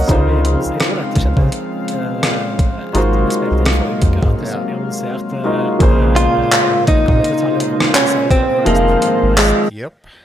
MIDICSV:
0, 0, Header, 1, 6, 480
1, 0, Start_track
1, 0, Key_signature, -5, "minor"
1, 0, Tempo, 714286
1, 61, Time_signature, 4, 2, 24, 8
1, 6518, End_track
2, 0, Start_track
2, 0, Title_t, "Grand piano"
2, 0, Program_c, 0, 0
2, 0, Control_c, 0, 64, 127
2, 0, Note_on_c, 0, 70, 54
2, 0, Note_on_c, 0, 73, 60
2, 0, Note_on_c, 0, 75, 59
2, 0, Note_on_c, 0, 77, 57
2, 0, Note_on_c, 0, 78, 72
2, 0, Note_on_c, 0, 80, 51
2, 0, Note_on_c, 0, 82, 67
2, 0, Note_on_c, 0, 85, 63
2, 52, Note_on_c, 0, 49, 71
2, 57, Note_on_c, 0, 56, 68
2, 64, Note_on_c, 0, 63, 70
2, 69, Note_off_c, 0, 77, 0
2, 69, Note_off_c, 0, 78, 0
2, 69, Control_c, 0, 64, 0
2, 70, Note_on_c, 0, 65, 69
2, 71, Note_off_c, 0, 73, 0
2, 71, Note_off_c, 0, 85, 0
2, 73, Note_off_c, 0, 80, 0
2, 73, Note_off_c, 0, 82, 0
2, 75, Note_on_c, 0, 72, 78
2, 171, Control_c, 0, 64, 127
2, 191, Note_off_c, 0, 75, 0
2, 193, Note_off_c, 0, 70, 0
2, 1950, Note_off_c, 0, 49, 0
2, 1952, Note_off_c, 0, 56, 0
2, 1956, Note_off_c, 0, 63, 0
2, 1958, Note_off_c, 0, 65, 0
2, 1961, Note_off_c, 0, 72, 0
2, 1971, Note_on_c, 0, 56, 74
2, 1977, Note_on_c, 0, 63, 72
2, 1982, Note_on_c, 0, 65, 69
2, 1988, Note_on_c, 0, 66, 65
2, 1991, Control_c, 0, 64, 0
2, 1992, Note_on_c, 0, 70, 65
2, 1997, Note_on_c, 0, 72, 80
2, 2095, Control_c, 0, 64, 127
2, 3629, Note_off_c, 0, 56, 0
2, 3632, Note_off_c, 0, 63, 0
2, 3635, Note_off_c, 0, 65, 0
2, 3637, Note_off_c, 0, 66, 0
2, 3640, Note_off_c, 0, 70, 0
2, 3642, Note_off_c, 0, 72, 0
2, 3657, Note_on_c, 0, 56, 61
2, 3660, Note_on_c, 0, 63, 54
2, 3663, Note_on_c, 0, 65, 52
2, 3665, Note_on_c, 0, 66, 53
2, 3668, Note_on_c, 0, 70, 52
2, 3671, Note_on_c, 0, 75, 60
2, 3890, Note_on_c, 0, 46, 76
2, 3897, Note_on_c, 0, 58, 77
2, 3899, Note_off_c, 0, 56, 0
2, 3901, Note_off_c, 0, 63, 0
2, 3902, Note_off_c, 0, 65, 0
2, 3903, Note_off_c, 0, 66, 0
2, 3903, Note_on_c, 0, 49, 74
2, 3904, Note_off_c, 0, 70, 0
2, 3906, Note_off_c, 0, 75, 0
2, 3909, Control_c, 0, 64, 0
2, 3909, Note_on_c, 0, 68, 74
2, 3916, Note_on_c, 0, 72, 89
2, 4009, Control_c, 0, 64, 127
2, 5789, Note_off_c, 0, 46, 0
2, 5792, Note_off_c, 0, 58, 0
2, 5795, Note_off_c, 0, 49, 0
2, 5798, Note_off_c, 0, 68, 0
2, 5802, Note_off_c, 0, 72, 0
2, 5814, Note_on_c, 0, 53, 69
2, 5821, Note_on_c, 0, 60, 64
2, 5826, Note_on_c, 0, 63, 63
2, 5831, Control_c, 0, 64, 0
2, 5832, Note_on_c, 0, 68, 64
2, 5839, Note_on_c, 0, 76, 62
2, 5881, Note_off_c, 0, 76, 0
2, 5883, Note_on_c, 0, 77, 74
2, 5957, Control_c, 0, 64, 127
2, 6518, Note_off_c, 0, 53, 0
2, 6518, Note_off_c, 0, 60, 0
2, 6518, Note_off_c, 0, 63, 0
2, 6518, Note_off_c, 0, 68, 0
2, 6518, Note_off_c, 0, 77, 0
2, 6518, End_track
3, 0, Start_track
3, 0, Title_t, "Clean electric guitar"
3, 0, Program_c, 1, 27
3, 4141, Note_on_c, 1, 65, 112
3, 4594, Note_off_c, 1, 65, 0
3, 4624, Note_on_c, 1, 63, 105
3, 5316, Note_off_c, 1, 63, 0
3, 5344, Note_on_c, 1, 61, 97
3, 5580, Note_off_c, 1, 61, 0
3, 5583, Note_on_c, 1, 60, 100
3, 5805, Note_off_c, 1, 60, 0
3, 5826, Note_on_c, 1, 58, 96
3, 6276, Note_off_c, 1, 58, 0
3, 6305, Note_on_c, 1, 56, 80
3, 6518, Note_off_c, 1, 56, 0
3, 6518, End_track
4, 0, Start_track
4, 0, Title_t, "Analog synth pad"
4, 0, Program_c, 2, 89
4, 0, Note_on_c, 2, 77, 79
4, 57, Note_on_c, 2, 53, 68
4, 57, Note_on_c, 2, 56, 68
4, 58, Note_on_c, 2, 49, 72
4, 58, Note_on_c, 2, 60, 65
4, 1960, Note_off_c, 2, 49, 0
4, 1960, Note_off_c, 2, 53, 0
4, 1960, Note_off_c, 2, 60, 0
4, 1980, Note_on_c, 2, 54, 68
4, 1982, Note_on_c, 2, 48, 74
4, 1984, Note_on_c, 2, 58, 69
4, 3870, Note_off_c, 2, 77, 0
4, 3872, Note_off_c, 2, 56, 0
4, 3882, Note_off_c, 2, 48, 0
4, 3882, Note_off_c, 2, 54, 0
4, 3883, Note_off_c, 2, 58, 0
4, 3903, Note_on_c, 2, 58, 72
4, 3903, Note_on_c, 2, 65, 84
4, 3903, Note_on_c, 2, 72, 68
4, 3904, Note_on_c, 2, 56, 68
4, 3905, Note_on_c, 2, 49, 79
4, 5803, Note_off_c, 2, 58, 0
4, 5804, Note_off_c, 2, 49, 0
4, 5822, Note_on_c, 2, 51, 77
4, 5823, Note_on_c, 2, 53, 69
4, 6518, Note_off_c, 2, 51, 0
4, 6518, Note_off_c, 2, 53, 0
4, 6518, Note_off_c, 2, 56, 0
4, 6518, Note_off_c, 2, 65, 0
4, 6518, Note_off_c, 2, 72, 0
4, 6518, End_track
5, 0, Start_track
5, 0, Title_t, "Analog synth bass"
5, 0, Program_c, 3, 38
5, 62, Note_on_c, 3, 37, 103
5, 379, Note_off_c, 3, 37, 0
5, 441, Note_on_c, 3, 37, 48
5, 481, Note_off_c, 3, 37, 0
5, 782, Note_on_c, 3, 37, 104
5, 898, Note_off_c, 3, 37, 0
5, 919, Note_on_c, 3, 49, 96
5, 1004, Note_off_c, 3, 49, 0
5, 1980, Note_on_c, 3, 32, 109
5, 2181, Note_off_c, 3, 32, 0
5, 2361, Note_on_c, 3, 36, 85
5, 2561, Note_off_c, 3, 36, 0
5, 2702, Note_on_c, 3, 41, 98
5, 2818, Note_off_c, 3, 41, 0
5, 2839, Note_on_c, 3, 44, 99
5, 2924, Note_off_c, 3, 44, 0
5, 3900, Note_on_c, 3, 34, 117
5, 4218, Note_off_c, 3, 34, 0
5, 4282, Note_on_c, 3, 34, 50
5, 4322, Note_off_c, 3, 34, 0
5, 4623, Note_on_c, 3, 34, 96
5, 4739, Note_off_c, 3, 34, 0
5, 4760, Note_on_c, 3, 46, 99
5, 4844, Note_off_c, 3, 46, 0
5, 5822, Note_on_c, 3, 29, 113
5, 6022, Note_off_c, 3, 29, 0
5, 6201, Note_on_c, 3, 32, 96
5, 6402, Note_off_c, 3, 32, 0
5, 6518, End_track
6, 0, Start_track
6, 0, Title_t, "Drums"
6, 61, Note_on_c, 9, 36, 110
6, 61, Note_on_c, 9, 42, 64
6, 128, Note_off_c, 9, 36, 0
6, 128, Note_off_c, 9, 42, 0
6, 301, Note_on_c, 9, 42, 68
6, 368, Note_off_c, 9, 42, 0
6, 536, Note_on_c, 9, 42, 59
6, 541, Note_on_c, 9, 37, 112
6, 603, Note_off_c, 9, 42, 0
6, 608, Note_off_c, 9, 37, 0
6, 776, Note_on_c, 9, 42, 57
6, 781, Note_on_c, 9, 36, 85
6, 843, Note_off_c, 9, 42, 0
6, 849, Note_off_c, 9, 36, 0
6, 919, Note_on_c, 9, 36, 80
6, 986, Note_off_c, 9, 36, 0
6, 1023, Note_on_c, 9, 42, 66
6, 1090, Note_off_c, 9, 42, 0
6, 1264, Note_on_c, 9, 42, 64
6, 1331, Note_off_c, 9, 42, 0
6, 1498, Note_on_c, 9, 37, 107
6, 1501, Note_on_c, 9, 42, 67
6, 1566, Note_off_c, 9, 37, 0
6, 1568, Note_off_c, 9, 42, 0
6, 1741, Note_on_c, 9, 36, 93
6, 1742, Note_on_c, 9, 42, 64
6, 1808, Note_off_c, 9, 36, 0
6, 1809, Note_off_c, 9, 42, 0
6, 1980, Note_on_c, 9, 42, 66
6, 2048, Note_off_c, 9, 42, 0
6, 2220, Note_on_c, 9, 42, 71
6, 2288, Note_off_c, 9, 42, 0
6, 2456, Note_on_c, 9, 42, 59
6, 2461, Note_on_c, 9, 37, 112
6, 2523, Note_off_c, 9, 42, 0
6, 2528, Note_off_c, 9, 37, 0
6, 2698, Note_on_c, 9, 42, 61
6, 2702, Note_on_c, 9, 36, 83
6, 2766, Note_off_c, 9, 42, 0
6, 2769, Note_off_c, 9, 36, 0
6, 2840, Note_on_c, 9, 36, 81
6, 2907, Note_off_c, 9, 36, 0
6, 3900, Note_on_c, 9, 36, 127
6, 3900, Note_on_c, 9, 42, 72
6, 3967, Note_off_c, 9, 42, 0
6, 3968, Note_off_c, 9, 36, 0
6, 4142, Note_on_c, 9, 42, 78
6, 4209, Note_off_c, 9, 42, 0
6, 4379, Note_on_c, 9, 42, 63
6, 4383, Note_on_c, 9, 39, 115
6, 4446, Note_off_c, 9, 42, 0
6, 4451, Note_off_c, 9, 39, 0
6, 4619, Note_on_c, 9, 42, 65
6, 4622, Note_on_c, 9, 36, 93
6, 4686, Note_off_c, 9, 42, 0
6, 4689, Note_off_c, 9, 36, 0
6, 4760, Note_on_c, 9, 36, 88
6, 4827, Note_off_c, 9, 36, 0
6, 4868, Note_on_c, 9, 42, 77
6, 4935, Note_off_c, 9, 42, 0
6, 5108, Note_on_c, 9, 42, 71
6, 5176, Note_off_c, 9, 42, 0
6, 5245, Note_on_c, 9, 37, 108
6, 5312, Note_off_c, 9, 37, 0
6, 5342, Note_on_c, 9, 39, 115
6, 5344, Note_on_c, 9, 42, 72
6, 5409, Note_off_c, 9, 39, 0
6, 5412, Note_off_c, 9, 42, 0
6, 5582, Note_on_c, 9, 36, 99
6, 5585, Note_on_c, 9, 42, 70
6, 5649, Note_off_c, 9, 36, 0
6, 5652, Note_off_c, 9, 42, 0
6, 5821, Note_on_c, 9, 42, 72
6, 5888, Note_off_c, 9, 42, 0
6, 6061, Note_on_c, 9, 42, 77
6, 6129, Note_off_c, 9, 42, 0
6, 6296, Note_on_c, 9, 42, 67
6, 6301, Note_on_c, 9, 39, 119
6, 6363, Note_off_c, 9, 42, 0
6, 6368, Note_off_c, 9, 39, 0
6, 6518, End_track
0, 0, End_of_file